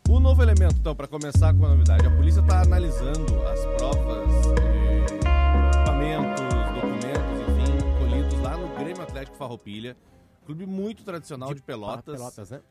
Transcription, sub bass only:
X:1
M:4/4
L:1/16
Q:"Swing 16ths" 1/4=93
K:Ebm
V:1 name="Sub bass" clef=bass
E,,4 z4 G,,2 E,,6- | E,, E,,,6- E,,, z2 B,,,4- B,,, z | D,,4 z8 z2 D,,2 | D,,4 z8 z2 A,,, G,, |]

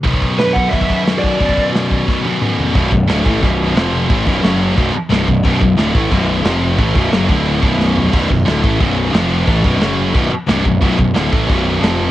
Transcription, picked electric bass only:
X:1
M:4/4
L:1/8
Q:1/4=178
K:Bm
V:1 name="Picked electric bass" clef=bass
z8 | z8 | B,,,, B,,,, D,,, A,,, B,,,,2 =F,,,2 | A,,, B,,,, F,,,2 B,,,, z =C,,, B,,,, |
B,,,, B,,,, D,,, A,,, B,,,,2 =F,,,2 | A,,, B,,,, F,,, D,,,2 B,,,,3 | B,,,, B,,,, D,,, A,,, B,,,,2 =F,,,2 | A,,, B,,,, F,,,2 B,,,, z =C,,, B,,,, |
B,,,, B,,,, D,,, A,,, B,,,,2 =F,,,2 |]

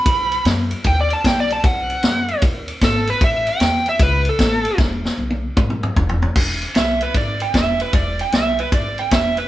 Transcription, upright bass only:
X:1
M:4/4
L:1/8
Q:"Swing" 1/4=152
K:Bdor
V:1 name="Upright bass" clef=bass
B,,,2 F,,2 ^D,,2 B,,,2 | B,,,2 F,,2 ^D,,2 G,,,2 | A,,,2 E,,2 C,,2 A,,,2 | E,,,2 B,,,2 G,,,2 E,,,2 |
E,,,2 B,,,2 G,,,2 E,,,2 | E,,,2 B,,,2 G,,,2 E,,,2 |]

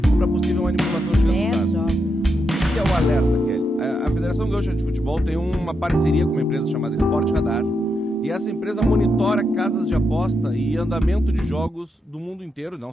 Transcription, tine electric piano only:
X:1
M:4/4
L:1/8
Q:"Swing 16ths" 1/4=82
K:Bb
V:1 name="Tine electric piano"
[G,B,DEF]3 [G,A,C=E]4- [G,A,CE] | [B,CDFA]8 | [E,B,DFG]3 [A,C=EG]4- [A,CEG] | [A,B,CDF]8 |]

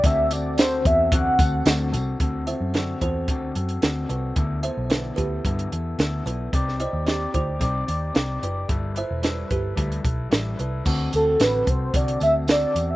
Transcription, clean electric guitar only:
X:1
M:4/4
L:1/8
Q:1/4=111
K:Dmix
V:1 name="Clean electric guitar"
[D,CFA] [CFA] [D,CFA] [CFA] [D,CFA] [CFA] [D,CFA] [CFA] | [D,CFA] [CFA] [D,CFA] [CFA] [D,CFA] [CFA] [D,CFA] [CFA] | [D,B,EA] [B,EA] [D,B,EA] [B,EA] [D,B,EA] [B,EA] [D,B,EA] [B,EA] | [C_EGd] [EGd] [CEGd] [EGd] [CEGd] [EGd] [CEGd] [EGd] |
[G,EAB] [EAB] [G,EAB] [EAB] [G,EAB] [EAB] [G,EAB] [EAB] | [D,CFA] [CFA] [D,CFA] [CFA] [D,CFA] [CFA] [D,CFA] [CFA] |]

